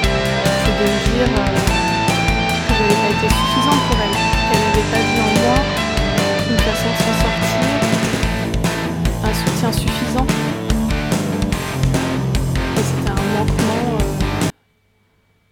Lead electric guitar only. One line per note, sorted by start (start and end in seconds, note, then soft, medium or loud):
0.03 0.43 E5 medium
0.44 0.65 D5 medium
0.66 1.03 E5 medium
1.71 2.07 A5 medium
2.10 2.49 G5 loud
2.50 2.55 G5 loud
2.71 3.28 A5 loud
3.32 3.77 C6 loud
3.77 3.93 B5 loud
3.94 4.12 B5 loud
4.16 4.34 A5 loud
4.35 4.73 A5 loud
4.96 5.38 G5 loud
5.36 5.69 D5 loud
5.71 5.77 D5 medium
5.78 6.18 E5 medium
6.19 6.39 D5 medium
6.40 6.60 D5 medium
6.61 7.99 E5 medium